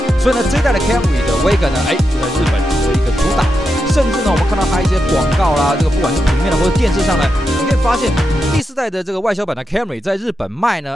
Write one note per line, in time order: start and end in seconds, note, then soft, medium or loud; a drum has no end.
0.00 1.00 F3 medium
0.00 1.00 G#3 loud
0.00 0.66 C4 loud
0.00 1.00 C4 medium
0.00 1.00 D#4 medium
0.00 0.66 F4 medium
0.00 0.66 G#4 medium
0.00 0.47 C5 loud
0.00 0.66 G5 loud
0.00 8.60 G5 medium
0.09 0.19 F1 medium
0.09 0.15 F4 medium
0.09 kick loud
0.09 closed hi-hat medium
0.09 high woodblock soft
0.09 shaker medium
0.21 0.27 F4 medium
0.21 closed hi-hat soft
0.21 shaker soft
0.32 0.39 A#4 medium
0.32 open hi-hat loud
0.32 high conga medium
0.32 high woodblock medium
0.45 0.77 F1 loud
0.45 0.51 F4 medium
0.45 closed hi-hat soft
0.45 low conga loud
0.45 shaker medium
0.56 0.63 F4 medium
0.56 0.99 A#4 medium
0.56 kick loud
0.56 clap loud
0.56 open hi-hat medium
0.56 high woodblock medium
0.56 shaker medium
0.68 0.77 C4 medium
0.68 0.77 F4 medium
0.68 0.75 G4 medium
0.68 0.77 G#4 medium
0.68 0.77 G5 loud
0.68 closed hi-hat soft
0.68 high conga medium
0.68 shaker soft
0.80 1.00 F1 medium
0.80 1.01 C4 medium
0.80 1.01 F4 medium
0.80 0.87 F4 medium
0.80 1.01 G#4 medium
0.80 1.01 D#5 medium
0.80 open hi-hat loud
0.92 0.99 F4 medium
0.92 closed hi-hat soft
0.92 low conga medium
0.92 high woodblock soft
0.92 shaker medium
1.04 1.37 D#1 loud
1.04 8.60 D#3 medium
1.04 8.60 A#3 medium
1.04 1.37 C#4 medium
1.04 8.60 C#4 medium
1.04 8.60 F4 medium
1.04 1.37 G4 medium
1.04 1.37 A#4 medium
1.04 1.66 C#5 loud
1.04 1.11 C#5 loud
1.04 1.66 C#5 loud
1.04 1.37 D#5 loud
1.04 kick loud
1.04 closed hi-hat medium
1.04 ride medium
1.04 high conga medium
1.04 high woodblock soft
1.04 shaker medium
1.16 1.22 D#4 medium
1.16 closed hi-hat soft
1.16 shaker soft
1.28 1.34 D#4 medium
1.28 open hi-hat loud
1.40 1.72 D#1 loud
1.40 1.73 C#4 medium
1.40 1.73 G4 medium
1.40 1.73 A#4 medium
1.40 1.46 D#5 medium
1.40 1.73 F5 medium
1.40 closed hi-hat soft
1.40 high conga medium
1.40 shaker medium
1.52 1.58 D#4 medium
1.52 kick loud
1.52 clap loud
1.52 closed hi-hat medium
1.52 ride medium
1.52 high woodblock medium
1.52 shaker medium
1.64 1.70 D#4 medium
1.64 closed hi-hat soft
1.64 shaker soft
1.75 1.86 D#2 loud
1.75 2.92 C#4 medium
1.75 1.82 D#4 medium
1.75 2.92 G4 medium
1.75 2.92 A#4 medium
1.75 2.92 D#5 medium
1.75 open hi-hat loud
1.87 1.94 F5 medium
1.87 closed hi-hat soft
1.87 high conga medium
1.87 high woodblock soft
1.87 shaker medium
1.99 2.09 D#1 medium
1.99 2.06 D#4 medium
1.99 kick loud
1.99 closed hi-hat medium
1.99 ride medium
1.99 shaker medium
2.11 2.18 D#4 medium
2.11 closed hi-hat soft
2.11 shaker soft
2.23 2.30 G5 loud
2.23 open hi-hat loud
2.23 high conga medium
2.23 high woodblock medium
2.35 2.45 A#1 loud
2.35 2.42 D#4 medium
2.35 closed hi-hat soft
2.35 high woodblock medium
2.35 shaker medium
2.47 2.53 D#4 medium
2.47 3.09 G4 loud
2.47 kick loud
2.47 clap loud
2.47 closed hi-hat medium
2.47 ride medium
2.47 shaker medium
2.59 2.65 F5 medium
2.59 closed hi-hat soft
2.59 high conga medium
2.59 shaker soft
2.71 2.91 D#1 loud
2.71 2.77 D#4 medium
2.71 open hi-hat loud
2.71 high woodblock soft
2.83 2.89 D#4 medium
2.83 closed hi-hat soft
2.83 shaker medium
2.94 3.27 D#1 loud
2.94 3.27 C#4 medium
2.94 3.27 G4 medium
2.94 3.27 A#4 medium
2.94 3.01 D#5 loud
2.94 3.27 F5 medium
2.94 kick loud
2.94 closed hi-hat medium
2.94 ride medium
2.94 high conga loud
2.94 shaker medium
3.07 3.13 D#4 medium
3.07 closed hi-hat soft
3.07 shaker soft
3.18 3.25 D#4 medium
3.18 3.61 C#5 medium
3.18 3.61 C#5 loud
3.18 open hi-hat loud
3.18 high woodblock medium
3.30 3.63 D#1 loud
3.30 3.63 C#4 loud
3.30 3.63 G4 medium
3.30 3.63 A#4 medium
3.30 3.63 D#5 loud
3.30 3.37 F5 medium
3.30 closed hi-hat soft
3.30 high conga medium
3.30 shaker medium
3.42 3.49 D#4 medium
3.42 kick loud
3.42 clap loud
3.42 closed hi-hat medium
3.42 ride medium
3.42 shaker medium
3.54 3.61 D#4 medium
3.54 closed hi-hat soft
3.54 high woodblock soft
3.54 shaker soft
3.66 3.76 D#2 medium
3.66 4.82 C#4 loud
3.66 3.73 D#4 medium
3.66 4.82 G4 medium
3.66 4.82 A#4 medium
3.66 4.39 C5 loud
3.66 4.82 G5 loud
3.66 open hi-hat loud
3.78 3.84 G5 loud
3.78 closed hi-hat soft
3.78 high conga medium
3.78 shaker medium
3.90 4.00 D#1 medium
3.90 3.96 D#4 medium
3.90 kick loud
3.90 closed hi-hat medium
3.90 ride medium
3.90 shaker medium
4.02 4.08 D#4 medium
4.02 closed hi-hat soft
4.02 high woodblock medium
4.02 shaker soft
4.13 4.20 G5 medium
4.13 open hi-hat loud
4.13 high conga medium
4.13 high woodblock medium
4.25 4.35 A#1 loud
4.25 4.32 D#4 medium
4.25 closed hi-hat soft
4.25 low conga medium
4.25 shaker medium
4.37 4.44 D#4 medium
4.37 4.80 G4 loud
4.37 4.80 G4 medium
4.37 kick loud
4.37 clap loud
4.37 closed hi-hat medium
4.37 ride medium
4.37 high woodblock soft
4.37 shaker medium
4.49 4.56 G5 loud
4.49 closed hi-hat soft
4.49 high conga loud
4.49 shaker soft
4.61 4.81 D#1 loud
4.61 4.68 D#4 medium
4.61 open hi-hat loud
4.73 4.80 D#4 medium
4.73 closed hi-hat soft
4.73 low conga medium
4.73 shaker medium
4.85 5.18 D#1 loud
4.85 5.18 C#4 loud
4.85 5.18 G4 medium
4.85 5.18 A#4 medium
4.85 4.92 C#5 loud
4.85 5.47 D#5 loud
4.85 5.18 D#5 loud
4.85 5.47 D#5 loud
4.85 kick loud
4.85 closed hi-hat medium
4.85 ride medium
4.85 high conga loud
4.85 high woodblock medium
4.85 shaker medium
4.97 5.04 D#4 medium
4.97 closed hi-hat soft
4.97 shaker soft
5.09 5.15 D#4 medium
5.09 open hi-hat loud
5.21 5.53 D#1 loud
5.21 5.54 C#4 medium
5.21 5.54 G4 medium
5.21 5.54 A#4 medium
5.21 5.27 D#5 medium
5.21 5.54 F5 medium
5.21 closed hi-hat soft
5.21 high conga medium
5.21 high woodblock soft
5.21 shaker medium
5.33 5.39 D#4 medium
5.33 kick loud
5.33 clap loud
5.33 closed hi-hat medium
5.33 ride medium
5.33 shaker medium
5.45 5.51 D#4 medium
5.45 closed hi-hat soft
5.45 shaker soft
5.56 5.67 D#2 medium
5.56 6.73 C#4 medium
5.56 5.63 D#4 medium
5.56 6.73 G4 medium
5.56 6.73 A#4 medium
5.56 6.73 D#5 medium
5.56 open hi-hat loud
5.68 5.75 F5 loud
5.68 closed hi-hat soft
5.68 high conga medium
5.68 high woodblock medium
5.68 shaker medium
5.80 5.90 D#1 medium
5.80 5.87 D#4 medium
5.80 kick loud
5.80 closed hi-hat medium
5.80 ride medium
5.80 shaker medium
5.92 5.99 D#4 medium
5.92 closed hi-hat soft
5.92 shaker soft
6.04 6.11 G5 loud
6.04 open hi-hat loud
6.04 high conga medium
6.04 high woodblock soft
6.04 high woodblock medium
6.16 6.26 A#1 loud
6.16 6.23 D#4 medium
6.16 closed hi-hat soft
6.16 shaker medium
6.28 6.34 D#4 medium
6.28 6.90 A#4 loud
6.28 kick loud
6.28 clap loud
6.28 closed hi-hat medium
6.28 ride medium
6.28 shaker medium
6.40 6.46 F5 medium
6.40 closed hi-hat soft
6.40 high conga loud
6.40 shaker soft
6.52 6.72 D#1 medium
6.52 6.58 D#4 medium
6.52 open hi-hat loud
6.52 high woodblock medium
6.64 6.70 D#4 medium
6.64 closed hi-hat soft
6.64 shaker medium
6.75 7.08 D#1 loud
6.75 7.08 C#4 medium
6.75 7.08 G4 medium
6.75 6.82 A#4 loud
6.75 7.08 A#4 medium
6.75 7.08 F5 medium
6.75 kick loud
6.75 closed hi-hat medium
6.75 ride medium
6.75 high conga loud
6.75 shaker medium
6.87 6.94 D#4 medium
6.87 clap soft
6.87 closed hi-hat soft
6.87 high woodblock soft
6.87 shaker soft
6.99 7.06 D#4 medium
6.99 7.42 D#5 medium
6.99 7.42 D#5 loud
6.99 open hi-hat loud
7.11 7.44 D#1 loud
7.11 7.44 C#4 loud
7.11 7.44 G4 medium
7.11 7.44 A#4 medium
7.11 7.18 C5 loud
7.11 7.44 D#5 loud
7.11 closed hi-hat soft
7.11 high conga medium
7.11 low conga medium
7.11 shaker medium
7.23 7.30 D#4 medium
7.23 kick loud
7.23 clap loud
7.23 closed hi-hat medium
7.23 ride medium
7.23 shaker medium
7.35 7.42 D#4 medium
7.35 closed hi-hat soft
7.35 high woodblock medium
7.35 shaker soft
7.47 7.57 D#2 medium
7.47 8.28 C#4 loud
7.47 7.53 D#4 medium
7.47 8.28 G4 medium
7.47 8.28 A#4 medium
7.47 8.09 C5 loud
7.47 8.28 G5 loud
7.47 open hi-hat loud
7.59 7.65 C#5 medium
7.59 closed hi-hat soft
7.59 high conga loud
7.59 shaker medium
7.71 7.81 D#1 medium
7.71 7.77 D#4 medium
7.71 kick loud
7.71 closed hi-hat medium
7.71 ride medium
7.71 high woodblock soft
7.71 shaker medium
7.83 7.89 D#4 medium
7.83 closed hi-hat soft
7.83 shaker soft
7.94 8.01 C5 loud
7.94 open hi-hat loud
7.94 high conga medium
7.94 high woodblock medium
8.06 8.39 A#1 loud
8.06 8.13 D#4 medium
8.06 closed hi-hat soft
8.06 low conga medium
8.06 shaker medium
8.18 8.25 D#4 medium
8.18 8.60 A#4 medium
8.18 8.60 A#4 loud
8.18 kick loud
8.18 clap loud
8.18 closed hi-hat medium
8.18 high tom medium
8.18 ride medium
8.18 high woodblock medium
8.18 shaker medium
8.30 8.39 C#4 loud
8.30 8.39 G4 medium
8.30 8.37 A#4 medium
8.30 8.39 A#4 medium
8.30 8.39 G5 loud
8.30 closed hi-hat soft
8.30 high tom medium
8.30 high conga loud
8.30 shaker soft
8.42 8.60 C#2 loud
8.42 8.60 C#4 medium
8.42 8.49 D#4 medium
8.42 8.60 G4 medium
8.42 8.60 A#4 medium
8.42 8.60 D#5 medium
8.42 open hi-hat loud
8.54 8.60 D#4 medium
8.54 closed hi-hat soft
8.54 mid tom medium
8.54 low conga medium
8.54 high woodblock soft
8.54 shaker medium